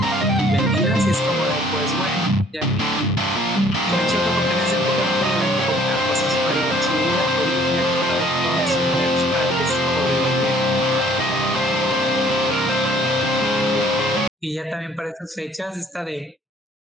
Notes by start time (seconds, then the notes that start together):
0.02 C2 G2 C3 A#5
0.12 F5
0.21 C2 G2 D#5
0.29 G5
0.38 C2 G2 F#5
0.49 F5
0.58 C2 G2 C5
0.66 A#4
0.75 C2 G2 D#5
0.84 C5
0.94 C2 G2 C5
1.13 C2 G2 C3
1.31 D#2 A#2 D#3
1.50 C2 G2 C3
2.06 D#2 A#2 D#3
2.25 C2 G2
2.62 C2 G2
2.80 D2 A2 D3
2.99 C2 G2
3.17 C2 G2 C3
3.36 A#2 F3 A#3
3.56 C2 G2
3.74 D#2 A#2 D#3
3.93 C5
4.10 F2 C3 F3
4.30 C5
4.47 C2 G2 C3
4.84 C2 G2 C3
5.03 C2 G2 C3 C5
5.21 C2 G2 C3 D#5
5.42 C#5
5.58 C2 G2 C3 C5
5.78 C2 G2 C3
5.97 C2 G2 C3 C5
6.33 C2 G2 C3
6.51 C2 G2 C3 A#4
6.71 C2 G2 C3 C5
6.88 C5
7.08 C2 G2 C3
7.26 C2 G2 C3 C5
7.44 F2 C3 F3
7.83 F2 C3 F3
8.02 F2 C3 F3 C5
8.19 F2 C3 F3 D#5
8.57 F2 C3 F3 C5
8.75 F2 C3 F3
8.94 F2 C3 F3 C5
9.32 F2 C3 F3
9.50 F2 C3 F3 A#4
9.69 F2 C3 F3 C5
9.88 C5
10.06 F2 C3 F3
10.24 F2 C3 F3 C5
10.44 C2 G2 C3
10.81 C2 G2 C3
10.99 C2 G2 C3 C5
11.18 C2 G2 C3 D#5
11.54 C2 G2 C3 C5
11.74 C2 G2 C3
11.91 C2 G2 C3 C5
12.29 C2 G2 C3
12.48 C2 G2 C3 A#4
12.67 C2 G2 C3 C5
12.86 C5
13.04 C2 G2 C3
13.23 C2 G2 C3 C5
13.42 C#2 G#2 C#3
13.79 C#2 G#2 C#3
13.98 C#2 G#2 C#3 C5
14.15 C#2 G#2 C#3 C#5